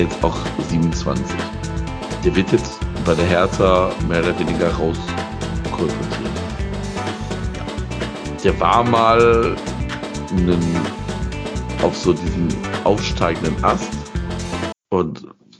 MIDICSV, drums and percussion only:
0, 0, Header, 1, 2, 480
1, 0, Start_track
1, 0, Key_signature, 1, "major"
1, 0, Tempo, 472441
1, 945, Time_signature, 4, 2, 24, 8
1, 14961, End_track
2, 0, Start_track
2, 0, Title_t, "Drums"
2, 114, Note_on_c, 9, 38, 55
2, 216, Note_off_c, 9, 38, 0
2, 217, Note_on_c, 9, 36, 99
2, 219, Note_on_c, 9, 82, 72
2, 226, Note_on_c, 9, 51, 74
2, 319, Note_off_c, 9, 36, 0
2, 321, Note_off_c, 9, 82, 0
2, 327, Note_off_c, 9, 51, 0
2, 353, Note_on_c, 9, 82, 39
2, 355, Note_on_c, 9, 38, 41
2, 455, Note_off_c, 9, 82, 0
2, 457, Note_off_c, 9, 38, 0
2, 459, Note_on_c, 9, 39, 105
2, 459, Note_on_c, 9, 82, 30
2, 462, Note_on_c, 9, 51, 91
2, 463, Note_on_c, 9, 38, 102
2, 560, Note_off_c, 9, 39, 0
2, 560, Note_off_c, 9, 82, 0
2, 564, Note_off_c, 9, 38, 0
2, 564, Note_off_c, 9, 51, 0
2, 599, Note_on_c, 9, 38, 54
2, 700, Note_off_c, 9, 38, 0
2, 700, Note_on_c, 9, 82, 70
2, 703, Note_on_c, 9, 51, 63
2, 801, Note_off_c, 9, 82, 0
2, 805, Note_off_c, 9, 51, 0
2, 835, Note_on_c, 9, 82, 43
2, 936, Note_on_c, 9, 36, 110
2, 937, Note_off_c, 9, 82, 0
2, 938, Note_on_c, 9, 51, 92
2, 938, Note_on_c, 9, 82, 31
2, 1037, Note_off_c, 9, 36, 0
2, 1039, Note_off_c, 9, 82, 0
2, 1040, Note_off_c, 9, 51, 0
2, 1175, Note_on_c, 9, 51, 63
2, 1180, Note_on_c, 9, 82, 72
2, 1276, Note_off_c, 9, 51, 0
2, 1282, Note_off_c, 9, 82, 0
2, 1317, Note_on_c, 9, 82, 41
2, 1321, Note_on_c, 9, 51, 46
2, 1414, Note_on_c, 9, 38, 121
2, 1418, Note_off_c, 9, 51, 0
2, 1418, Note_on_c, 9, 51, 84
2, 1419, Note_off_c, 9, 82, 0
2, 1422, Note_on_c, 9, 39, 102
2, 1422, Note_on_c, 9, 82, 30
2, 1516, Note_off_c, 9, 38, 0
2, 1519, Note_off_c, 9, 51, 0
2, 1523, Note_off_c, 9, 39, 0
2, 1523, Note_off_c, 9, 82, 0
2, 1556, Note_on_c, 9, 51, 44
2, 1657, Note_off_c, 9, 51, 0
2, 1662, Note_on_c, 9, 82, 75
2, 1665, Note_on_c, 9, 51, 69
2, 1764, Note_off_c, 9, 82, 0
2, 1766, Note_off_c, 9, 51, 0
2, 1794, Note_on_c, 9, 36, 95
2, 1798, Note_on_c, 9, 82, 41
2, 1896, Note_off_c, 9, 36, 0
2, 1900, Note_off_c, 9, 82, 0
2, 1900, Note_on_c, 9, 51, 87
2, 1903, Note_on_c, 9, 82, 31
2, 2001, Note_off_c, 9, 51, 0
2, 2005, Note_off_c, 9, 82, 0
2, 2046, Note_on_c, 9, 38, 43
2, 2139, Note_on_c, 9, 51, 71
2, 2145, Note_on_c, 9, 82, 70
2, 2148, Note_off_c, 9, 38, 0
2, 2150, Note_on_c, 9, 38, 54
2, 2241, Note_off_c, 9, 51, 0
2, 2246, Note_off_c, 9, 82, 0
2, 2251, Note_off_c, 9, 38, 0
2, 2276, Note_on_c, 9, 36, 91
2, 2278, Note_on_c, 9, 82, 40
2, 2378, Note_off_c, 9, 36, 0
2, 2380, Note_off_c, 9, 82, 0
2, 2385, Note_on_c, 9, 39, 100
2, 2385, Note_on_c, 9, 82, 31
2, 2387, Note_on_c, 9, 51, 76
2, 2486, Note_off_c, 9, 39, 0
2, 2486, Note_off_c, 9, 82, 0
2, 2488, Note_off_c, 9, 51, 0
2, 2517, Note_on_c, 9, 38, 45
2, 2615, Note_on_c, 9, 51, 68
2, 2619, Note_off_c, 9, 38, 0
2, 2625, Note_on_c, 9, 82, 74
2, 2717, Note_off_c, 9, 51, 0
2, 2726, Note_off_c, 9, 82, 0
2, 2762, Note_on_c, 9, 82, 41
2, 2860, Note_on_c, 9, 51, 92
2, 2862, Note_on_c, 9, 36, 103
2, 2863, Note_off_c, 9, 82, 0
2, 2868, Note_on_c, 9, 82, 32
2, 2962, Note_off_c, 9, 51, 0
2, 2964, Note_off_c, 9, 36, 0
2, 2970, Note_off_c, 9, 82, 0
2, 3000, Note_on_c, 9, 38, 44
2, 3101, Note_off_c, 9, 38, 0
2, 3103, Note_on_c, 9, 46, 88
2, 3108, Note_on_c, 9, 82, 71
2, 3205, Note_off_c, 9, 46, 0
2, 3209, Note_off_c, 9, 82, 0
2, 3236, Note_on_c, 9, 38, 52
2, 3243, Note_on_c, 9, 82, 43
2, 3332, Note_off_c, 9, 38, 0
2, 3332, Note_on_c, 9, 38, 125
2, 3338, Note_on_c, 9, 51, 90
2, 3345, Note_off_c, 9, 82, 0
2, 3349, Note_on_c, 9, 39, 100
2, 3349, Note_on_c, 9, 82, 31
2, 3433, Note_off_c, 9, 38, 0
2, 3439, Note_off_c, 9, 51, 0
2, 3450, Note_off_c, 9, 39, 0
2, 3450, Note_off_c, 9, 82, 0
2, 3581, Note_on_c, 9, 38, 56
2, 3586, Note_on_c, 9, 82, 76
2, 3588, Note_on_c, 9, 51, 75
2, 3683, Note_off_c, 9, 38, 0
2, 3688, Note_off_c, 9, 82, 0
2, 3690, Note_off_c, 9, 51, 0
2, 3718, Note_on_c, 9, 36, 94
2, 3722, Note_on_c, 9, 82, 42
2, 3812, Note_on_c, 9, 51, 83
2, 3820, Note_off_c, 9, 36, 0
2, 3824, Note_off_c, 9, 82, 0
2, 3830, Note_on_c, 9, 82, 31
2, 3913, Note_off_c, 9, 51, 0
2, 3931, Note_off_c, 9, 82, 0
2, 3958, Note_on_c, 9, 38, 50
2, 4059, Note_off_c, 9, 38, 0
2, 4060, Note_on_c, 9, 36, 88
2, 4065, Note_on_c, 9, 51, 75
2, 4066, Note_on_c, 9, 82, 73
2, 4162, Note_off_c, 9, 36, 0
2, 4167, Note_off_c, 9, 51, 0
2, 4168, Note_off_c, 9, 82, 0
2, 4199, Note_on_c, 9, 38, 35
2, 4204, Note_on_c, 9, 82, 43
2, 4298, Note_on_c, 9, 51, 79
2, 4300, Note_off_c, 9, 38, 0
2, 4300, Note_on_c, 9, 38, 118
2, 4306, Note_off_c, 9, 82, 0
2, 4309, Note_on_c, 9, 39, 98
2, 4309, Note_on_c, 9, 82, 30
2, 4399, Note_off_c, 9, 51, 0
2, 4402, Note_off_c, 9, 38, 0
2, 4411, Note_off_c, 9, 39, 0
2, 4411, Note_off_c, 9, 82, 0
2, 4436, Note_on_c, 9, 38, 60
2, 4537, Note_off_c, 9, 38, 0
2, 4544, Note_on_c, 9, 38, 97
2, 4546, Note_on_c, 9, 82, 75
2, 4548, Note_on_c, 9, 51, 71
2, 4610, Note_off_c, 9, 38, 0
2, 4610, Note_on_c, 9, 38, 87
2, 4614, Note_off_c, 9, 51, 0
2, 4614, Note_on_c, 9, 51, 65
2, 4648, Note_off_c, 9, 82, 0
2, 4668, Note_off_c, 9, 38, 0
2, 4668, Note_on_c, 9, 38, 90
2, 4671, Note_off_c, 9, 51, 0
2, 4671, Note_on_c, 9, 51, 72
2, 4684, Note_on_c, 9, 82, 42
2, 4728, Note_off_c, 9, 51, 0
2, 4728, Note_on_c, 9, 51, 64
2, 4738, Note_off_c, 9, 38, 0
2, 4738, Note_on_c, 9, 38, 90
2, 4779, Note_off_c, 9, 51, 0
2, 4779, Note_on_c, 9, 51, 82
2, 4785, Note_on_c, 9, 36, 115
2, 4786, Note_off_c, 9, 82, 0
2, 4788, Note_on_c, 9, 82, 33
2, 4840, Note_off_c, 9, 38, 0
2, 4880, Note_off_c, 9, 51, 0
2, 4887, Note_off_c, 9, 36, 0
2, 4890, Note_off_c, 9, 82, 0
2, 5024, Note_on_c, 9, 51, 64
2, 5025, Note_on_c, 9, 82, 74
2, 5126, Note_off_c, 9, 51, 0
2, 5127, Note_off_c, 9, 82, 0
2, 5151, Note_on_c, 9, 51, 42
2, 5161, Note_on_c, 9, 82, 43
2, 5252, Note_off_c, 9, 51, 0
2, 5258, Note_on_c, 9, 51, 96
2, 5262, Note_on_c, 9, 38, 109
2, 5263, Note_off_c, 9, 82, 0
2, 5267, Note_on_c, 9, 39, 102
2, 5267, Note_on_c, 9, 82, 32
2, 5360, Note_off_c, 9, 51, 0
2, 5363, Note_off_c, 9, 38, 0
2, 5368, Note_off_c, 9, 39, 0
2, 5368, Note_off_c, 9, 82, 0
2, 5403, Note_on_c, 9, 51, 43
2, 5497, Note_off_c, 9, 51, 0
2, 5497, Note_on_c, 9, 51, 86
2, 5507, Note_on_c, 9, 82, 80
2, 5508, Note_on_c, 9, 38, 97
2, 5598, Note_off_c, 9, 51, 0
2, 5608, Note_off_c, 9, 82, 0
2, 5610, Note_off_c, 9, 38, 0
2, 5638, Note_on_c, 9, 36, 87
2, 5641, Note_on_c, 9, 82, 44
2, 5735, Note_on_c, 9, 51, 83
2, 5739, Note_off_c, 9, 36, 0
2, 5743, Note_off_c, 9, 82, 0
2, 5745, Note_on_c, 9, 38, 100
2, 5747, Note_on_c, 9, 82, 32
2, 5836, Note_off_c, 9, 51, 0
2, 5846, Note_off_c, 9, 38, 0
2, 5849, Note_off_c, 9, 82, 0
2, 5875, Note_on_c, 9, 51, 83
2, 5878, Note_on_c, 9, 38, 114
2, 5976, Note_off_c, 9, 51, 0
2, 5980, Note_off_c, 9, 38, 0
2, 5982, Note_on_c, 9, 38, 94
2, 5983, Note_on_c, 9, 51, 77
2, 5985, Note_on_c, 9, 82, 79
2, 6083, Note_off_c, 9, 38, 0
2, 6085, Note_off_c, 9, 51, 0
2, 6087, Note_off_c, 9, 82, 0
2, 6120, Note_on_c, 9, 82, 42
2, 6123, Note_on_c, 9, 38, 44
2, 6215, Note_off_c, 9, 38, 0
2, 6215, Note_on_c, 9, 38, 107
2, 6222, Note_off_c, 9, 82, 0
2, 6224, Note_on_c, 9, 39, 103
2, 6224, Note_on_c, 9, 51, 80
2, 6224, Note_on_c, 9, 82, 31
2, 6317, Note_off_c, 9, 38, 0
2, 6325, Note_off_c, 9, 39, 0
2, 6325, Note_off_c, 9, 51, 0
2, 6325, Note_off_c, 9, 82, 0
2, 6352, Note_on_c, 9, 38, 99
2, 6353, Note_on_c, 9, 51, 76
2, 6454, Note_off_c, 9, 38, 0
2, 6455, Note_off_c, 9, 51, 0
2, 6462, Note_on_c, 9, 51, 78
2, 6463, Note_on_c, 9, 38, 103
2, 6463, Note_on_c, 9, 82, 77
2, 6564, Note_off_c, 9, 51, 0
2, 6565, Note_off_c, 9, 38, 0
2, 6565, Note_off_c, 9, 82, 0
2, 6599, Note_on_c, 9, 82, 43
2, 6600, Note_on_c, 9, 51, 69
2, 6698, Note_on_c, 9, 36, 115
2, 6701, Note_off_c, 9, 82, 0
2, 6702, Note_off_c, 9, 51, 0
2, 6705, Note_on_c, 9, 82, 34
2, 6706, Note_on_c, 9, 51, 84
2, 6800, Note_off_c, 9, 36, 0
2, 6807, Note_off_c, 9, 82, 0
2, 6808, Note_off_c, 9, 51, 0
2, 6833, Note_on_c, 9, 38, 47
2, 6934, Note_off_c, 9, 38, 0
2, 6943, Note_on_c, 9, 82, 77
2, 6950, Note_on_c, 9, 46, 79
2, 7044, Note_off_c, 9, 82, 0
2, 7052, Note_off_c, 9, 46, 0
2, 7071, Note_on_c, 9, 38, 51
2, 7079, Note_on_c, 9, 82, 46
2, 7173, Note_off_c, 9, 38, 0
2, 7180, Note_off_c, 9, 82, 0
2, 7180, Note_on_c, 9, 51, 93
2, 7181, Note_on_c, 9, 39, 106
2, 7181, Note_on_c, 9, 82, 34
2, 7184, Note_on_c, 9, 38, 119
2, 7281, Note_off_c, 9, 51, 0
2, 7283, Note_off_c, 9, 39, 0
2, 7283, Note_off_c, 9, 82, 0
2, 7285, Note_off_c, 9, 38, 0
2, 7422, Note_on_c, 9, 38, 62
2, 7423, Note_on_c, 9, 82, 79
2, 7428, Note_on_c, 9, 51, 73
2, 7524, Note_off_c, 9, 38, 0
2, 7524, Note_off_c, 9, 82, 0
2, 7529, Note_off_c, 9, 51, 0
2, 7558, Note_on_c, 9, 82, 45
2, 7560, Note_on_c, 9, 36, 86
2, 7660, Note_off_c, 9, 82, 0
2, 7662, Note_off_c, 9, 36, 0
2, 7664, Note_on_c, 9, 82, 33
2, 7666, Note_on_c, 9, 51, 87
2, 7765, Note_off_c, 9, 82, 0
2, 7768, Note_off_c, 9, 51, 0
2, 7796, Note_on_c, 9, 38, 53
2, 7897, Note_off_c, 9, 38, 0
2, 7901, Note_on_c, 9, 36, 94
2, 7903, Note_on_c, 9, 51, 67
2, 7904, Note_on_c, 9, 82, 80
2, 8002, Note_off_c, 9, 36, 0
2, 8005, Note_off_c, 9, 51, 0
2, 8005, Note_off_c, 9, 82, 0
2, 8032, Note_on_c, 9, 38, 39
2, 8038, Note_on_c, 9, 82, 45
2, 8134, Note_off_c, 9, 38, 0
2, 8139, Note_off_c, 9, 82, 0
2, 8142, Note_on_c, 9, 38, 126
2, 8142, Note_on_c, 9, 39, 106
2, 8142, Note_on_c, 9, 82, 33
2, 8147, Note_on_c, 9, 51, 93
2, 8243, Note_off_c, 9, 39, 0
2, 8243, Note_off_c, 9, 82, 0
2, 8244, Note_off_c, 9, 38, 0
2, 8249, Note_off_c, 9, 51, 0
2, 8276, Note_on_c, 9, 38, 52
2, 8378, Note_off_c, 9, 38, 0
2, 8383, Note_on_c, 9, 82, 81
2, 8387, Note_on_c, 9, 51, 73
2, 8485, Note_off_c, 9, 82, 0
2, 8488, Note_off_c, 9, 51, 0
2, 8521, Note_on_c, 9, 82, 45
2, 8618, Note_on_c, 9, 36, 118
2, 8618, Note_on_c, 9, 51, 97
2, 8622, Note_off_c, 9, 82, 0
2, 8625, Note_on_c, 9, 82, 34
2, 8720, Note_off_c, 9, 36, 0
2, 8720, Note_off_c, 9, 51, 0
2, 8726, Note_off_c, 9, 82, 0
2, 8864, Note_on_c, 9, 82, 77
2, 8868, Note_on_c, 9, 51, 68
2, 8966, Note_off_c, 9, 82, 0
2, 8970, Note_off_c, 9, 51, 0
2, 9000, Note_on_c, 9, 82, 45
2, 9001, Note_on_c, 9, 51, 46
2, 9099, Note_off_c, 9, 51, 0
2, 9099, Note_on_c, 9, 51, 89
2, 9101, Note_off_c, 9, 82, 0
2, 9101, Note_on_c, 9, 38, 107
2, 9105, Note_on_c, 9, 39, 109
2, 9105, Note_on_c, 9, 82, 33
2, 9201, Note_off_c, 9, 51, 0
2, 9203, Note_off_c, 9, 38, 0
2, 9207, Note_off_c, 9, 39, 0
2, 9207, Note_off_c, 9, 82, 0
2, 9236, Note_on_c, 9, 51, 45
2, 9337, Note_off_c, 9, 51, 0
2, 9343, Note_on_c, 9, 51, 67
2, 9346, Note_on_c, 9, 82, 78
2, 9444, Note_off_c, 9, 51, 0
2, 9447, Note_off_c, 9, 82, 0
2, 9473, Note_on_c, 9, 36, 98
2, 9481, Note_on_c, 9, 82, 46
2, 9575, Note_off_c, 9, 36, 0
2, 9579, Note_on_c, 9, 51, 86
2, 9582, Note_off_c, 9, 82, 0
2, 9587, Note_on_c, 9, 82, 33
2, 9680, Note_off_c, 9, 51, 0
2, 9689, Note_off_c, 9, 82, 0
2, 9717, Note_on_c, 9, 38, 44
2, 9818, Note_off_c, 9, 38, 0
2, 9818, Note_on_c, 9, 51, 65
2, 9825, Note_on_c, 9, 82, 78
2, 9828, Note_on_c, 9, 38, 49
2, 9920, Note_off_c, 9, 51, 0
2, 9927, Note_off_c, 9, 82, 0
2, 9930, Note_off_c, 9, 38, 0
2, 9959, Note_on_c, 9, 36, 101
2, 9962, Note_on_c, 9, 82, 44
2, 10050, Note_on_c, 9, 51, 77
2, 10061, Note_off_c, 9, 36, 0
2, 10064, Note_off_c, 9, 82, 0
2, 10067, Note_on_c, 9, 39, 110
2, 10067, Note_on_c, 9, 82, 33
2, 10152, Note_off_c, 9, 51, 0
2, 10169, Note_off_c, 9, 39, 0
2, 10169, Note_off_c, 9, 82, 0
2, 10188, Note_on_c, 9, 38, 52
2, 10289, Note_off_c, 9, 38, 0
2, 10307, Note_on_c, 9, 82, 79
2, 10308, Note_on_c, 9, 51, 65
2, 10408, Note_off_c, 9, 82, 0
2, 10409, Note_off_c, 9, 51, 0
2, 10442, Note_on_c, 9, 82, 46
2, 10538, Note_on_c, 9, 36, 104
2, 10543, Note_off_c, 9, 82, 0
2, 10546, Note_on_c, 9, 51, 86
2, 10548, Note_on_c, 9, 82, 33
2, 10640, Note_off_c, 9, 36, 0
2, 10648, Note_off_c, 9, 51, 0
2, 10649, Note_off_c, 9, 82, 0
2, 10678, Note_on_c, 9, 38, 54
2, 10779, Note_off_c, 9, 38, 0
2, 10779, Note_on_c, 9, 46, 81
2, 10786, Note_on_c, 9, 82, 74
2, 10881, Note_off_c, 9, 46, 0
2, 10887, Note_off_c, 9, 82, 0
2, 10920, Note_on_c, 9, 82, 43
2, 10923, Note_on_c, 9, 38, 56
2, 11017, Note_on_c, 9, 51, 94
2, 11021, Note_off_c, 9, 82, 0
2, 11023, Note_off_c, 9, 38, 0
2, 11023, Note_on_c, 9, 38, 109
2, 11025, Note_on_c, 9, 39, 110
2, 11025, Note_on_c, 9, 82, 32
2, 11119, Note_off_c, 9, 51, 0
2, 11125, Note_off_c, 9, 38, 0
2, 11127, Note_off_c, 9, 39, 0
2, 11127, Note_off_c, 9, 82, 0
2, 11259, Note_on_c, 9, 51, 67
2, 11266, Note_on_c, 9, 38, 58
2, 11266, Note_on_c, 9, 82, 79
2, 11361, Note_off_c, 9, 51, 0
2, 11368, Note_off_c, 9, 38, 0
2, 11368, Note_off_c, 9, 82, 0
2, 11397, Note_on_c, 9, 36, 101
2, 11402, Note_on_c, 9, 82, 45
2, 11499, Note_off_c, 9, 36, 0
2, 11501, Note_on_c, 9, 51, 97
2, 11503, Note_off_c, 9, 82, 0
2, 11505, Note_on_c, 9, 82, 33
2, 11602, Note_off_c, 9, 51, 0
2, 11607, Note_off_c, 9, 82, 0
2, 11635, Note_on_c, 9, 38, 54
2, 11736, Note_on_c, 9, 36, 100
2, 11737, Note_off_c, 9, 38, 0
2, 11744, Note_on_c, 9, 82, 80
2, 11751, Note_on_c, 9, 51, 63
2, 11837, Note_off_c, 9, 36, 0
2, 11845, Note_off_c, 9, 82, 0
2, 11853, Note_off_c, 9, 51, 0
2, 11880, Note_on_c, 9, 82, 45
2, 11883, Note_on_c, 9, 38, 34
2, 11979, Note_on_c, 9, 51, 84
2, 11981, Note_off_c, 9, 82, 0
2, 11984, Note_off_c, 9, 38, 0
2, 11984, Note_on_c, 9, 39, 110
2, 11984, Note_on_c, 9, 82, 32
2, 11987, Note_on_c, 9, 38, 119
2, 12080, Note_off_c, 9, 51, 0
2, 12086, Note_off_c, 9, 39, 0
2, 12086, Note_off_c, 9, 82, 0
2, 12088, Note_off_c, 9, 38, 0
2, 12115, Note_on_c, 9, 38, 55
2, 12216, Note_off_c, 9, 38, 0
2, 12223, Note_on_c, 9, 82, 77
2, 12224, Note_on_c, 9, 51, 65
2, 12324, Note_off_c, 9, 82, 0
2, 12325, Note_off_c, 9, 51, 0
2, 12358, Note_on_c, 9, 82, 44
2, 12460, Note_off_c, 9, 82, 0
2, 12460, Note_on_c, 9, 36, 105
2, 12462, Note_on_c, 9, 82, 32
2, 12467, Note_on_c, 9, 51, 96
2, 12562, Note_off_c, 9, 36, 0
2, 12564, Note_off_c, 9, 82, 0
2, 12569, Note_off_c, 9, 51, 0
2, 12696, Note_on_c, 9, 51, 67
2, 12702, Note_on_c, 9, 82, 72
2, 12798, Note_off_c, 9, 51, 0
2, 12804, Note_off_c, 9, 82, 0
2, 12838, Note_on_c, 9, 82, 42
2, 12843, Note_on_c, 9, 51, 42
2, 12939, Note_off_c, 9, 82, 0
2, 12942, Note_on_c, 9, 38, 126
2, 12942, Note_on_c, 9, 39, 108
2, 12942, Note_on_c, 9, 82, 31
2, 12944, Note_off_c, 9, 51, 0
2, 12944, Note_on_c, 9, 51, 82
2, 13044, Note_off_c, 9, 38, 0
2, 13044, Note_off_c, 9, 39, 0
2, 13044, Note_off_c, 9, 82, 0
2, 13045, Note_off_c, 9, 51, 0
2, 13073, Note_on_c, 9, 51, 48
2, 13174, Note_off_c, 9, 51, 0
2, 13182, Note_on_c, 9, 82, 76
2, 13183, Note_on_c, 9, 51, 71
2, 13284, Note_off_c, 9, 82, 0
2, 13285, Note_off_c, 9, 51, 0
2, 13317, Note_on_c, 9, 36, 92
2, 13318, Note_on_c, 9, 82, 43
2, 13418, Note_off_c, 9, 36, 0
2, 13419, Note_off_c, 9, 82, 0
2, 13424, Note_on_c, 9, 51, 82
2, 13424, Note_on_c, 9, 82, 31
2, 13526, Note_off_c, 9, 51, 0
2, 13526, Note_off_c, 9, 82, 0
2, 13557, Note_on_c, 9, 38, 40
2, 13658, Note_off_c, 9, 38, 0
2, 13658, Note_on_c, 9, 38, 54
2, 13659, Note_on_c, 9, 51, 61
2, 13663, Note_on_c, 9, 82, 74
2, 13760, Note_off_c, 9, 38, 0
2, 13760, Note_off_c, 9, 51, 0
2, 13764, Note_off_c, 9, 82, 0
2, 13794, Note_on_c, 9, 36, 101
2, 13801, Note_on_c, 9, 82, 41
2, 13896, Note_off_c, 9, 36, 0
2, 13898, Note_on_c, 9, 38, 111
2, 13900, Note_on_c, 9, 51, 82
2, 13902, Note_off_c, 9, 82, 0
2, 13905, Note_on_c, 9, 39, 106
2, 13905, Note_on_c, 9, 82, 32
2, 14000, Note_off_c, 9, 38, 0
2, 14001, Note_off_c, 9, 51, 0
2, 14006, Note_off_c, 9, 39, 0
2, 14006, Note_off_c, 9, 82, 0
2, 14039, Note_on_c, 9, 38, 101
2, 14044, Note_on_c, 9, 51, 86
2, 14140, Note_off_c, 9, 38, 0
2, 14143, Note_on_c, 9, 82, 74
2, 14144, Note_off_c, 9, 51, 0
2, 14144, Note_on_c, 9, 51, 67
2, 14244, Note_off_c, 9, 82, 0
2, 14245, Note_off_c, 9, 51, 0
2, 14280, Note_on_c, 9, 82, 43
2, 14378, Note_on_c, 9, 36, 109
2, 14381, Note_off_c, 9, 82, 0
2, 14384, Note_on_c, 9, 51, 85
2, 14385, Note_on_c, 9, 82, 31
2, 14479, Note_off_c, 9, 36, 0
2, 14486, Note_off_c, 9, 51, 0
2, 14486, Note_off_c, 9, 82, 0
2, 14524, Note_on_c, 9, 38, 45
2, 14622, Note_on_c, 9, 82, 71
2, 14623, Note_on_c, 9, 46, 88
2, 14626, Note_off_c, 9, 38, 0
2, 14724, Note_off_c, 9, 82, 0
2, 14725, Note_off_c, 9, 46, 0
2, 14757, Note_on_c, 9, 38, 47
2, 14757, Note_on_c, 9, 82, 41
2, 14858, Note_off_c, 9, 38, 0
2, 14859, Note_off_c, 9, 82, 0
2, 14861, Note_on_c, 9, 38, 114
2, 14863, Note_on_c, 9, 39, 106
2, 14863, Note_on_c, 9, 82, 30
2, 14869, Note_on_c, 9, 51, 83
2, 14961, Note_off_c, 9, 38, 0
2, 14961, Note_off_c, 9, 39, 0
2, 14961, Note_off_c, 9, 51, 0
2, 14961, Note_off_c, 9, 82, 0
2, 14961, End_track
0, 0, End_of_file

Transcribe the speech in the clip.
jetzt auch 27. Der wird jetzt bei der Hertha mehr oder weniger rauskolportiert. Ja. Der war mal einen, auf so diesem aufsteigenden Ast und